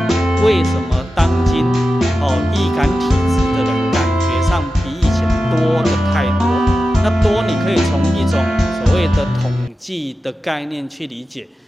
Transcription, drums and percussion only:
0.09 snare, ride
0.37 ride, shaker
0.64 snare, ride
0.92 kick, ride
1.19 kick, ride, shaker
1.46 kick, ride
1.73 snare, ride, shaker
2.01 snare, ride
2.28 ride, shaker
2.56 ride
2.83 kick, ride
3.10 kick, ride, shaker
3.38 kick, ride
3.66 ride, shaker
3.93 snare, ride
4.20 ride, shaker
4.48 kick, ride
4.75 kick, snare, ride
5.02 kick, ride, shaker
5.30 kick, ride
5.57 ride, shaker
5.85 snare, ride
6.12 ride
6.40 ride
6.67 kick, ride
6.94 kick, ride, shaker
7.22 kick, snare, ride
7.49 ride, shaker
7.76 snare, ride
8.04 ride, shaker
8.31 ride
8.59 kick, snare, ride
8.86 kick, ride, shaker
9.13 kick, ride
9.41 ride

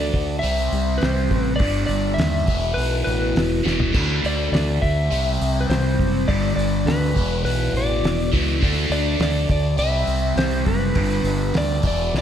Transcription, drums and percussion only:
0.14 kick, open hi-hat
0.43 open hi-hat
0.72 open hi-hat
1.02 snare, open hi-hat
1.31 kick, open hi-hat
1.59 kick, open hi-hat
1.88 open hi-hat
2.18 snare, open hi-hat
2.47 kick, open hi-hat
2.78 open hi-hat
3.07 open hi-hat
3.36 snare, open hi-hat
3.67 snare
3.80 floor tom
3.94 kick, crash
4.24 open hi-hat
4.54 snare, open hi-hat
4.83 kick, open hi-hat
5.12 open hi-hat
5.41 open hi-hat
5.70 snare, open hi-hat
6.00 kick, open hi-hat
6.29 kick, open hi-hat
6.59 open hi-hat
6.87 snare, open hi-hat
7.16 kick, open hi-hat
7.46 open hi-hat
7.76 open hi-hat
8.04 snare, open hi-hat
8.33 kick, open hi-hat
8.63 kick, open hi-hat
8.92 open hi-hat
9.20 snare, open hi-hat
9.49 kick, open hi-hat
9.78 open hi-hat
10.07 open hi-hat
10.38 snare, open hi-hat
10.66 kick, open hi-hat
10.95 kick, open hi-hat
11.25 open hi-hat
11.54 snare, open hi-hat
11.83 kick, open hi-hat
12.14 snare

